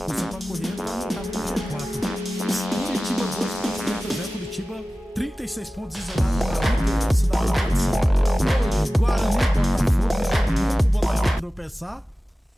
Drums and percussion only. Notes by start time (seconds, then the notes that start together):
0.08 closed hi-hat, shaker
0.18 snare, closed hi-hat, shaker
0.31 closed hi-hat, shaker
0.41 open hi-hat
0.55 closed hi-hat, shaker
0.64 snare, closed hi-hat, shaker
0.78 closed hi-hat, shaker
0.87 open hi-hat
1.01 closed hi-hat, shaker
1.10 snare, closed hi-hat, shaker
1.24 closed hi-hat, shaker
1.33 open hi-hat
1.47 closed hi-hat, shaker
1.56 snare, closed hi-hat, shaker
1.70 closed hi-hat, shaker
1.79 open hi-hat
1.93 closed hi-hat, shaker
2.03 snare, closed hi-hat, shaker
2.16 closed hi-hat, shaker
2.26 open hi-hat
2.39 closed hi-hat, shaker
2.49 snare, closed hi-hat, shaker
2.63 shaker
2.72 snare, open hi-hat
2.85 closed hi-hat, shaker
2.95 snare, closed hi-hat, shaker
3.08 closed hi-hat, shaker
3.18 snare, open hi-hat
3.31 closed hi-hat, shaker
3.41 snare, closed hi-hat, shaker
3.55 closed hi-hat, shaker
3.64 snare, open hi-hat
3.78 closed hi-hat, shaker
3.87 snare, closed hi-hat, shaker
4.01 closed hi-hat, shaker
4.10 snare, open hi-hat
4.24 closed hi-hat, shaker
5.95 snare
6.08 snare
6.18 kick, closed hi-hat, crash, shaker
6.32 shaker
6.41 open hi-hat
6.55 closed hi-hat, shaker
6.64 kick, clap, closed hi-hat, shaker
6.78 closed hi-hat, shaker
6.87 open hi-hat
7.01 closed hi-hat, shaker
7.10 kick, closed hi-hat, shaker
7.24 closed hi-hat, shaker
7.33 open hi-hat
7.47 closed hi-hat, shaker
7.56 kick, clap, closed hi-hat, shaker
7.70 closed hi-hat, shaker
7.79 open hi-hat
7.93 closed hi-hat, shaker
8.02 kick, closed hi-hat, shaker
8.16 closed hi-hat, shaker
8.26 open hi-hat
8.39 closed hi-hat, shaker
8.48 kick, clap, closed hi-hat, shaker
8.62 closed hi-hat, shaker
8.72 open hi-hat
8.85 closed hi-hat, shaker
8.95 kick, closed hi-hat, shaker
9.08 closed hi-hat, shaker
9.18 open hi-hat
9.31 closed hi-hat, shaker
9.41 kick, clap, closed hi-hat, shaker
9.54 closed hi-hat, shaker
9.64 open hi-hat
9.78 closed hi-hat, shaker
9.87 kick, closed hi-hat, shaker
10.01 shaker
10.10 open hi-hat
10.24 closed hi-hat, shaker
10.33 kick, clap, closed hi-hat, shaker
10.47 closed hi-hat, shaker
10.56 open hi-hat
10.70 closed hi-hat, shaker
10.79 kick, closed hi-hat, shaker
10.93 closed hi-hat, shaker
11.03 open hi-hat
11.16 closed hi-hat, shaker
11.25 kick, clap, closed hi-hat, shaker